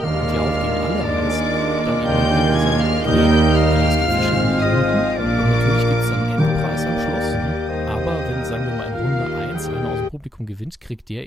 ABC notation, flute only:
X:1
M:3/4
L:1/16
Q:1/4=55
K:Eb
V:1 name="Flute"
f4 d4 g2 a f | g2 f4 e2 d3 z | d4 e4 f2 g2 |]